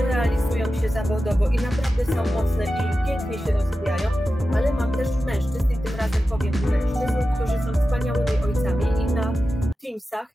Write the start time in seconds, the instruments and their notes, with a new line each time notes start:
Already playing: log drum bass A1, grand piano B2 B3 D4 A4 D5, ambient pad D3 A3 B3 D4, downlifter
0.00 soft synth lead B4
0.11 log drum bass B1, shaker
0.21 log drum bass C#2, ambient pad A2 A3 C#4, grand piano C#3 C#4 E4, kick, shaker
0.26 soft synth lead A4, grand piano B4 G#5
0.38 shaker
0.51 log drum bass C#2, shaker
0.65 cross-stick, shaker
0.78 kick, shaker
0.92 shaker
1.05 log drum bass C#2, shaker
1.18 shaker
1.31 log drum bass G#1, kick, shaker
1.45 log drum bass A1, shaker
1.58 cross-stick, snare, shaker
1.72 log drum bass B1, snare, shaker
1.85 log drum bass C#2, kick, clap, shaker
1.99 shaker
2.08 log drum bass E2, ambient pad D3 F#3 G#3 E4, grand piano E3 B3 F#4, cross-stick, shaker
2.14 grand piano G#4 D5
2.26 log drum bass B1, snare, shaker
2.38 log drum bass E2, kick, shaker
2.52 shaker
2.65 soft synth lead F#5, shaker
2.79 log drum bass E2, cross-stick, shaker
2.92 kick, shaker
3.06 shaker
3.19 log drum bass D2, soft synth lead E5, shaker
3.33 shaker
3.45 log drum bass E2, soft synth lead D5, kick, shaker
3.60 shaker
3.72 cross-stick, shaker
3.86 log drum bass E2, soft synth lead D5, cross-stick, shaker
3.99 log drum bass E2, kick, clap, shaker
4.13 shaker
4.26 log drum bass D2, soft synth lead C5, shaker
4.40 log drum bass E2, shaker
4.49 log drum bass C2, grand piano C3 C4 E4, ambient pad C3 D3 E3 C4, kick, shaker
4.55 grand piano C5 D5
4.66 shaker
4.80 log drum bass C2, shaker
4.94 cross-stick, shaker
5.06 kick, shaker
5.20 shaker
5.33 log drum bass C2, shaker
5.47 shaker
5.60 log drum bass G1, kick, shaker
5.74 log drum bass A1, shaker
5.87 cross-stick, snare, shaker
6.00 log drum bass B1, snare, shaker
6.14 log drum bass C2, kick, clap, shaker
6.28 shaker
6.40 log drum bass D2, cross-stick, shaker
6.54 log drum bass B1, snare, shaker
6.63 log drum bass B1, grand piano B2 B3 D4, ambient pad B2 A3 B3, kick, shaker
6.69 grand piano A4 D5
6.81 shaker
6.94 soft synth lead F#5, shaker
7.08 log drum bass B1, cross-stick, shaker
7.21 kick, shaker
7.35 shaker
7.48 log drum bass A1, soft synth lead E5, shaker
7.62 shaker
7.74 log drum bass B1, soft synth lead D5, kick, shaker
7.88 shaker
8.01 cross-stick, shaker
8.15 log drum bass B1, cross-stick, shaker
8.28 log drum bass B1, kick, clap, shaker
8.42 shaker
8.55 log drum bass A1, soft synth lead B4, shaker
8.69 log drum bass B1, shaker
8.78 log drum bass C#2, grand piano C#3 C#4 E4, ambient pad A3 C#4, kick, shaker
8.82 ambient pad A2, soft synth lead A4, grand piano B4 G#5
8.95 shaker
9.08 log drum bass C#2, shaker
9.22 cross-stick, shaker
9.35 kick, shaker
9.49 shaker
9.62 log drum bass C#2, shaker